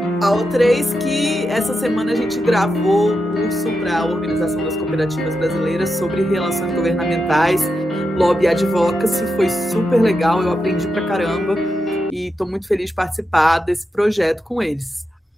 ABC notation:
X:1
M:4/4
L:1/8
Q:"Swing 16ths" 1/4=99
K:Eb
V:1 name="Clean electric guitar"
F, E A, E G A, E G | F, E A, E G A, E G | E, C G, C G, F C F | E, C G, C G, F C F |
F, E A, E A, G E G |]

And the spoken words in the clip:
A outra é que essa semana a gente gravou o curso para a Organização das Cooperativas Brasileiras sobre relações governamentais, lobby e advocacy. Foi super legal, eu aprendi para caramba e estou muito feliz de participar desse projeto com eles.